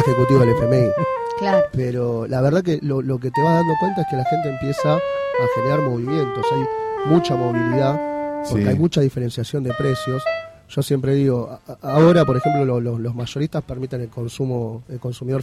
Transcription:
X:1
M:4/4
L:1/8
Q:"Swing" 1/4=110
K:Dm
V:1 name="Soprano saxophone"
c =B d c _B d z2 | z4 b a g f | e c _d =B c E G _B | A G F E D4 |
z3 _e2 =e z2 | z3 _e2 f z2 |]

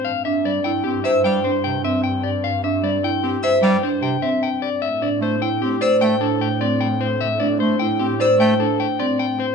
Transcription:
X:1
M:6/4
L:1/8
Q:1/4=151
K:Am
V:1 name="Violin"
z4 z e' f z4 z | z4 z e' f z4 z | z4 z e' g z4 z | z4 z e' g z4 z |]
V:2 name="Clean electric guitar"
f e d g G e g c g e g d | f e d g G e g c g e g d | e d c g G d g A g d g c | e d c g G d g A g d g c |]
V:3 name="Marimba"
z D z E z c z D z C z2 | z D z E z c z D z C z2 | z D z E z c z D z C z2 | z D z E z c z D z C z2 |]
V:4 name="Bass clarinet"
z2 G, z C z G, z C, z3 | z2 G, z C z G, z C, z3 | z2 A, z C z A, z4 z | z2 A, z C z A, z4 z |]
V:5 name="Double bass section" clef=bass
G,,12- | G,,12 | A,,12- | A,,12 |]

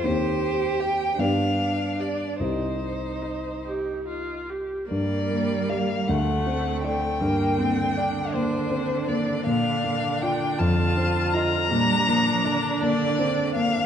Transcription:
X:1
M:6/8
L:1/16
Q:3/8=53
K:Cm
V:1 name="Violin"
c4 g2 f4 d2 | c6 z6 | [K:Gm] d4 f2 ^f4 g2- | g6 c4 d2 |
f4 g2 a4 b2- | b6 d4 f2 |]
V:2 name="Viola"
z4 G2 z4 G2 | z4 E2 G2 F2 G2 | [K:Gm] B,6 A,6 | B,2 C2 D8 |
D6 F6 | D12 |]
V:3 name="Grand piano"
[E,,CGc]6 [G,,=B,Gd]6 | [C,,CGe]12 | [K:Gm] G,,2 B,2 [Gd]2 D,,2 C2 [Ad]2 | G,,2 B,2 d2 B,2 C2 B,2 |
B,,2 B,2 [Fd]2 F,,2 C2 [Fe]2 | B,,2 B,2 d2 B,2 C2 B,2 |]
V:4 name="Cello" clef=bass
G6 D6 | E8- E z3 | [K:Gm] G,6 D,6 | D,12- |
D,12 | G,2 F,2 D,8 |]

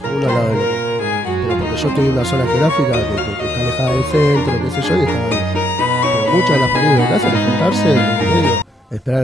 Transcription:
X:1
M:3/4
L:1/16
Q:1/4=125
K:Abmix
V:1 name="Violin"
b2 c'2 b4 a2 g2 | f e2 c e2 f2 b2 d'2 | e'2 f'2 e'4 d'2 c'2 | b a2 f a2 b2 e'2 b2 |
[K:Abdor] =b2 d'2 b4 a2 ^f2 | f e2 c e2 f2 b2 b2 |]
V:2 name="Violin"
B2 c2 B4 A2 G2 | F E2 C E2 F2 B2 d2 | e2 f2 e4 d2 c2 | B A2 F A2 B2 e2 B2 |
[K:Abdor] =B2 d2 B4 A2 ^F2 | F E2 C E2 F2 B2 B2 |]
V:3 name="Viola"
B2 c2 B4 A2 G2 | F E2 C E2 F2 B2 d2 | G2 G2 G2 G2 G2 G2 | =D2 D2 D2 D2 E2 E2 |
[K:Abdor] ^D2 D2 D2 D2 D2 D2 | C2 C2 C2 C2 E2 E2 |]
V:4 name="Cello" clef=bass
B,,2 C,2 B,,4 A,,2 G,,2 | F,, E,,2 C,, E,,2 F,,2 B,,2 D,2 | E,,4 E,,4 E,,4 | F,,4 F,,4 G,,4 |
[K:Abdor] =B,,4 B,,4 B,,4 | A,,4 A,,4 G,,4 |]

